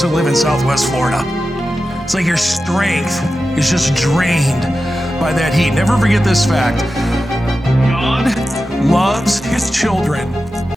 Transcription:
0.00 0.12 A#3 soft
0.00 0.12 G4 soft
0.00 0.11 C5 medium
0.00 0.12 C6 soft
0.11 0.45 C#2 soft
0.11 0.45 C#3 soft
0.11 0.45 G#3 soft
0.11 0.45 F4 soft
0.11 0.47 A#4 medium
0.11 0.19 G#5 soft
0.30 0.48 A#5 soft
0.46 0.81 C2 soft
0.46 0.82 C3 soft
0.46 0.83 G#3 soft
0.46 0.83 F4 soft
0.46 0.83 G#4 medium
0.46 0.83 C6 soft
0.82 1.19 C2 soft
0.82 1.20 C3 soft
0.82 1.20 A#3 soft
0.82 1.21 E4 soft
0.82 1.20 G4 medium
0.82 1.20 C6 soft
1.20 2.13 F1 soft
1.20 2.13 F2 soft
1.20 1.57 G#3 soft
1.20 1.58 F4 soft
1.20 1.57 G4 medium
1.20 1.57 C6 soft
1.57 1.75 A#3 soft
1.57 2.13 F4 soft
1.57 2.13 C6 soft
1.76 1.94 G#3 soft
1.94 2.13 C4 soft
2.12 2.31 G#3 soft
2.31 3.35 F1 medium
2.31 3.36 F2 soft
2.31 2.49 G#3 soft
2.31 4.43 C4 soft
2.31 3.36 G#5 soft
2.51 2.68 C4 soft
2.67 2.85 F4 soft
2.86 3.03 G#4 soft
3.05 3.22 F4 soft
3.23 3.39 C4 soft
3.39 4.47 G1 medium
3.39 4.47 G2 soft
3.39 3.57 C4 soft
3.39 4.47 E5 medium
3.59 3.76 E4 soft
3.77 3.94 G4 soft
3.94 4.12 A#4 soft
4.12 4.29 G4 medium
4.29 4.47 E4 medium
4.46 5.51 F1 medium
4.46 5.52 F2 medium
4.46 4.63 G#3 medium
4.46 6.56 C4 medium
4.46 6.55 F5 medium
4.65 4.83 C4 soft
4.83 5.01 F4 medium
5.01 5.18 G#4 medium
5.19 5.36 F4 medium
5.36 5.54 C4 medium
5.53 6.59 G#1 medium
5.53 6.60 G#2 medium
5.53 5.70 G#3 medium
5.71 5.89 C4 medium
5.89 6.06 F4 medium
6.06 6.24 G#4 medium
6.25 6.42 F4 medium
6.43 6.60 C4 medium
6.58 6.91 A#1 medium
6.58 6.91 A#2 medium
6.58 6.67 C#4 medium
6.58 6.67 G4 medium
6.58 6.66 G5 medium
6.76 6.85 C#4 medium
6.76 6.85 G4 soft
6.76 6.84 G5 medium
6.94 7.26 A#1 medium
6.94 7.27 A#2 medium
6.94 7.02 C#4 medium
6.94 7.02 G4 medium
6.94 7.02 G5 medium
7.11 7.20 C#4 medium
7.11 7.18 G4 medium
7.11 7.19 G5 soft
7.28 7.61 A#1 medium
7.28 7.62 A#2 medium
7.28 7.37 C#4 medium
7.28 7.36 G4 medium
7.28 7.38 G5 medium
7.46 7.54 C#4 medium
7.46 7.54 G4 medium
7.46 7.55 G5 medium
7.64 7.96 C2 medium
7.64 7.96 C3 medium
7.64 8.15 C3 medium
7.64 7.71 A#3 medium
7.64 7.72 G4 medium
7.64 7.72 E5 medium
7.82 7.90 A#3 medium
7.82 7.89 G4 soft
7.82 7.91 E5 soft
7.99 8.31 C2 medium
7.99 8.31 C3 medium
7.99 8.07 A#3 medium
7.99 8.07 G4 medium
7.99 8.08 E5 medium
8.17 8.25 A#3 medium
8.17 8.26 G4 medium
8.17 8.25 E5 medium
8.34 8.67 C2 medium
8.34 8.66 C3 medium
8.34 8.42 A#3 medium
8.34 8.42 G4 medium
8.34 8.43 E5 medium
8.52 8.60 A#3 medium
8.52 8.61 G4 medium
8.52 8.61 E5 medium
8.69 9.02 C#2 medium
8.69 9.02 C#3 medium
8.69 8.77 G#3 medium
8.69 8.78 F4 medium
8.69 8.78 F5 medium
8.88 8.95 G#3 soft
8.88 8.95 F4 soft
8.88 8.96 F5 soft
9.05 9.38 C2 medium
9.05 9.38 C3 medium
9.05 9.13 G#3 medium
9.05 9.13 F4 soft
9.05 9.13 F5 soft
9.24 9.32 G#3 medium
9.24 9.32 F4 soft
9.24 9.32 F5 soft
9.42 9.75 C2 medium
9.42 9.75 C3 medium
9.42 9.51 A#3 soft
9.42 9.49 G4 soft
9.42 9.50 E5 medium
9.60 9.69 A#3 soft
9.60 9.68 G4 soft
9.60 9.69 E5 soft
9.78 10.11 F1 medium
9.78 10.12 F2 medium
9.78 9.87 G#3 soft
9.78 9.87 G#4 soft
9.78 9.87 F5 soft
9.97 10.05 G#3 soft
9.97 10.04 G#4 soft
9.97 10.05 F5 soft
10.14 10.48 F1 medium
10.14 10.49 F2 medium
10.14 10.24 G#3 soft
10.14 10.22 G#4 soft
10.14 10.22 F5 soft
10.33 10.41 G#3 soft
10.33 10.41 G#4 soft
10.33 10.41 F5 soft
10.51 10.75 F1 medium
10.51 10.75 F2 soft
10.51 10.59 G#3 soft
10.51 10.59 G#4 soft
10.51 10.60 F5 soft
10.69 10.75 G#3 soft
10.69 10.75 G#4 soft
10.69 10.75 F5 soft

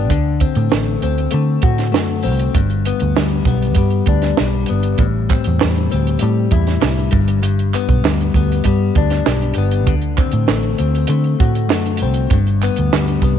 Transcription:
0.00 0.10 G1 medium
0.00 0.16 B3 medium
0.00 0.44 D4 medium
0.00 0.15 G4 medium
0.10 0.46 D2 loud
0.10 3.61 D3 medium
0.10 kick loud
0.10 closed hi-hat medium
0.40 1.02 C4 medium
0.40 kick medium
0.40 closed hi-hat medium
0.55 0.68 A2 medium
0.55 closed hi-hat medium
0.71 0.96 A1 medium
0.71 1.30 A3 medium
0.71 snare loud
1.02 1.26 D2 medium
1.02 2.22 C4 medium
1.02 closed hi-hat medium
1.18 closed hi-hat soft
1.31 1.57 D3 loud
1.31 1.91 A3 medium
1.31 closed hi-hat medium
1.62 1.95 A2 medium
1.62 2.60 F#4 medium
1.62 kick loud
1.62 closed hi-hat medium
1.78 snare soft
1.78 closed hi-hat soft
1.92 2.26 F#2 loud
1.92 2.60 A3 medium
1.92 snare loud
2.23 2.49 C2 medium
2.23 2.60 C4 medium
2.23 open hi-hat medium
2.39 closed hi-hat medium
2.55 2.92 G1 loud
2.55 4.99 G2 medium
2.55 kick medium
2.55 closed hi-hat medium
2.70 closed hi-hat soft
2.85 3.46 B3 medium
2.85 closed hi-hat medium
3.00 3.13 D2 medium
3.00 closed hi-hat soft
3.17 3.41 D2 medium
3.17 3.77 G3 medium
3.17 snare loud
3.45 3.77 B1 medium
3.45 4.68 B3 medium
3.45 kick medium
3.45 closed hi-hat medium
3.62 closed hi-hat soft
3.74 4.01 G2 loud
3.74 4.38 G3 medium
3.74 kick medium
3.74 closed hi-hat medium
3.90 closed hi-hat soft
4.06 4.32 D2 medium
4.06 5.05 D4 medium
4.06 kick loud
4.06 closed hi-hat medium
4.22 snare soft
4.22 closed hi-hat soft
4.37 4.63 B1 medium
4.37 5.61 G3 medium
4.37 snare loud
4.66 5.05 B3 medium
4.66 closed hi-hat medium
4.71 4.94 G1 medium
4.83 closed hi-hat medium
4.98 5.35 A1 medium
4.98 7.11 A2 medium
4.98 kick loud
4.98 closed hi-hat medium
5.29 5.90 C4 medium
5.29 kick medium
5.29 clap medium
5.29 closed hi-hat medium
5.44 5.58 E2 medium
5.44 closed hi-hat medium
5.60 5.87 E2 medium
5.60 6.21 G3 medium
5.60 snare loud
5.60 clap medium
5.76 closed hi-hat soft
5.91 6.16 D2 medium
5.91 7.19 C4 medium
5.91 closed hi-hat medium
6.07 closed hi-hat soft
6.19 6.46 A2 loud
6.19 6.81 G3 medium
6.19 closed hi-hat medium
6.51 6.76 E2 medium
6.51 7.19 E4 medium
6.51 kick loud
6.51 closed hi-hat medium
6.67 snare soft
6.67 closed hi-hat soft
6.81 7.07 C2 medium
6.81 8.04 G3 medium
6.81 snare loud
6.81 clap medium
6.99 closed hi-hat soft
7.11 7.74 G1 loud
7.11 7.41 G2 medium
7.11 kick loud
7.11 closed hi-hat medium
7.28 closed hi-hat medium
7.43 9.87 G2 medium
7.43 closed hi-hat medium
7.59 closed hi-hat soft
7.74 8.35 B3 medium
7.74 clap medium
7.74 closed hi-hat medium
7.89 8.01 B1 medium
7.89 kick medium
7.89 closed hi-hat medium
8.05 8.29 D2 medium
8.05 8.64 G3 medium
8.05 snare loud
8.05 clap medium
8.21 closed hi-hat soft
8.34 8.59 D2 medium
8.34 9.57 B3 medium
8.34 kick medium
8.34 closed hi-hat medium
8.52 closed hi-hat soft
8.64 8.90 G2 loud
8.64 9.25 G3 medium
8.64 kick medium
8.64 closed hi-hat medium
8.95 9.20 D2 medium
8.95 10.21 D4 medium
8.95 kick loud
8.95 closed hi-hat medium
9.10 snare soft
9.10 closed hi-hat soft
9.26 9.51 B1 medium
9.26 9.94 G3 medium
9.26 snare loud
9.26 clap medium
9.42 closed hi-hat soft
9.54 9.87 G1 medium
9.54 closed hi-hat medium
9.58 9.94 B3 medium
9.71 closed hi-hat medium
9.87 10.24 D2 loud
9.87 13.38 D3 medium
9.87 kick loud
9.87 closed hi-hat medium
10.01 closed hi-hat soft
10.17 10.77 C4 medium
10.17 kick medium
10.17 clap medium
10.17 closed hi-hat medium
10.31 10.46 A2 medium
10.31 closed hi-hat medium
10.48 10.73 A1 loud
10.48 11.09 A3 medium
10.48 snare loud
10.48 clap medium
10.78 11.04 D2 medium
10.78 12.01 C4 medium
10.78 closed hi-hat medium
10.95 closed hi-hat soft
11.07 11.34 D3 loud
11.07 11.70 A3 medium
11.07 closed hi-hat medium
11.24 closed hi-hat soft
11.40 11.71 A2 medium
11.40 12.38 F#4 medium
11.40 kick loud
11.40 closed hi-hat medium
11.55 closed hi-hat soft
11.70 12.03 F#2 loud
11.70 12.38 A3 medium
11.70 snare loud
11.70 clap medium
11.86 closed hi-hat soft
11.97 closed hi-hat medium
12.02 12.26 C2 medium
12.02 12.39 C4 medium
12.14 closed hi-hat medium
12.30 12.68 G1 loud
12.30 13.39 G2 medium
12.30 kick loud
12.30 closed hi-hat medium
12.47 closed hi-hat soft
12.62 13.24 B3 medium
12.62 clap medium
12.62 closed hi-hat medium
12.76 12.90 D2 medium
12.76 closed hi-hat medium
12.93 13.17 D2 medium
12.93 13.39 G3 medium
12.93 snare loud
12.93 clap medium
13.08 closed hi-hat soft
13.22 13.39 C2 medium
13.22 13.39 B3 medium
13.22 kick medium
13.22 closed hi-hat medium

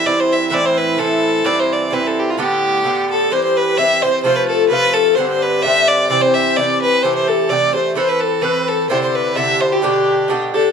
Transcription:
0.04 0.50 G2 soft
0.04 0.50 E3 medium
0.04 0.51 C4 medium
0.04 0.51 E4 medium
0.04 0.22 D5 medium
0.20 0.34 C5 medium
0.33 0.49 E5 medium
0.49 0.96 A2 medium
0.49 0.97 E3 medium
0.49 0.98 C4 medium
0.49 0.99 E4 medium
0.49 0.55 E5 medium
0.54 0.67 D5 medium
0.65 0.79 C5 medium
0.77 1.01 B4 medium
0.98 1.44 A2 soft
0.98 1.44 E3 medium
0.98 1.45 C4 medium
0.98 1.45 E4 medium
0.98 1.47 A4 medium
1.44 1.89 G2 medium
1.44 1.91 E3 medium
1.44 1.92 C4 medium
1.44 1.92 E4 medium
1.44 1.61 D5 medium
1.60 1.74 C5 medium
1.72 1.95 D5 medium
1.91 2.37 G2 medium
1.91 2.38 E3 soft
1.91 2.38 C4 medium
1.91 2.39 E4 soft
1.91 2.08 B4 medium
2.07 2.21 A4 medium
2.20 2.31 G4 medium
2.30 2.39 F4 medium
2.37 2.83 A2 medium
2.37 2.84 D3 medium
2.37 2.85 B3 medium
2.37 2.85 G4 medium
2.37 3.07 G4 medium
2.84 3.30 A2 soft
2.84 3.31 D3 medium
2.84 3.31 B3 medium
2.84 3.31 G4 medium
3.11 3.34 A4 medium
3.11 3.31 A4 medium
3.30 3.76 G2 medium
3.30 3.77 E3 medium
3.30 3.79 C4 medium
3.30 3.79 G4 medium
3.30 3.43 C5 medium
3.43 3.58 C5 medium
3.57 3.79 B4 medium
3.77 4.03 G2 soft
3.77 4.04 E3 medium
3.77 4.02 C4 medium
3.77 4.01 G4 medium
3.77 4.04 E5 medium
4.02 4.24 E3 soft
4.02 4.25 C4 soft
4.02 4.24 G4 soft
4.02 4.22 C5 medium
4.02 4.24 C5 medium
4.23 4.68 C3 soft
4.23 4.69 F3 medium
4.23 4.70 A3 medium
4.23 4.72 F4 medium
4.23 4.37 C5 medium
4.23 4.45 C5 medium
4.35 4.48 B4 medium
4.44 4.52 B4 medium
4.48 4.69 A4 medium
4.48 4.73 A4 medium
4.69 5.16 C3 soft
4.69 5.17 F3 medium
4.69 5.18 A3 medium
4.69 5.19 F4 medium
4.69 4.95 B4 loud
4.69 4.98 B4 medium
4.93 5.17 A4 medium
5.15 5.63 G2 medium
5.15 5.64 D3 medium
5.15 5.66 C4 medium
5.15 5.67 G4 medium
5.15 5.28 C5 medium
5.15 5.29 C5 medium
5.28 5.44 C5 medium
5.42 5.64 B4 medium
5.62 6.09 G2 medium
5.62 6.10 D3 medium
5.62 5.90 E5 loud
5.62 6.10 E5 medium
5.62 5.67 F5 medium
5.66 6.11 C4 medium
5.66 6.11 G4 medium
5.88 6.09 D5 medium
6.10 6.55 C3 medium
6.10 6.57 E3 medium
6.10 6.58 C4 medium
6.10 6.58 G4 medium
6.10 6.23 D5 medium
6.10 6.24 D5 medium
6.22 6.36 C5 medium
6.22 6.29 D5 medium
6.28 6.59 C5 medium
6.34 6.58 E5 medium
6.56 7.02 C3 medium
6.56 7.04 E3 medium
6.56 7.04 C4 soft
6.56 7.04 G4 medium
6.56 6.81 D5 medium
6.56 6.62 E5 medium
6.61 6.83 D5 medium
6.82 7.04 B4 medium
6.82 7.05 B4 medium
7.03 7.48 C3 medium
7.03 7.50 E3 medium
7.03 7.50 A3 medium
7.03 7.51 G4 medium
7.03 7.14 C5 medium
7.03 7.16 C5 medium
7.15 7.29 C5 medium
7.15 7.30 C5 medium
7.28 7.51 A4 medium
7.28 7.50 A4 medium
7.49 7.75 C3 soft
7.49 7.76 E3 medium
7.49 7.74 A3 medium
7.49 7.73 G4 medium
7.49 7.74 D5 medium
7.49 7.77 D5 medium
7.74 7.94 E3 soft
7.74 7.96 A3 soft
7.74 7.96 G4 soft
7.74 7.95 C5 medium
7.74 7.97 C5 medium
7.95 8.40 E3 medium
7.95 8.42 C4 medium
7.95 8.43 A4 medium
7.95 8.43 B4 medium
7.95 8.10 C5 medium
7.95 8.12 C5 medium
8.08 8.22 B4 medium
8.08 8.25 B4 medium
8.20 8.44 A4 medium
8.20 8.45 A4 medium
8.41 8.89 E3 medium
8.41 8.90 C4 medium
8.41 8.90 A4 medium
8.41 8.70 B4 medium
8.41 8.71 B4 medium
8.41 8.90 B4 medium
8.68 8.89 A4 medium
8.68 8.92 A4 medium
8.89 9.34 C3 medium
8.89 9.35 D3 medium
8.89 9.36 E4 medium
8.89 9.38 G4 medium
8.89 9.02 C5 medium
9.02 9.16 C5 medium
9.14 9.37 B4 medium
9.14 9.38 B4 medium
9.35 9.82 C3 medium
9.35 9.82 D3 medium
9.35 9.83 E4 medium
9.35 9.83 G4 medium
9.35 9.61 E5 medium
9.35 9.62 E5 medium
9.61 9.74 C5 medium
9.72 10.42 G4 medium
9.72 10.30 G4 medium
9.82 10.27 B2 medium
9.82 10.28 D3 medium
9.82 10.29 D4 medium
9.82 10.30 G4 medium
10.28 10.54 B2 medium
10.28 10.55 D3 medium
10.28 10.54 D4 medium
10.28 10.53 G4 medium
10.54 10.72 D3 soft
10.54 10.72 D4 soft
10.54 10.72 G4 soft
10.54 10.72 A4 medium

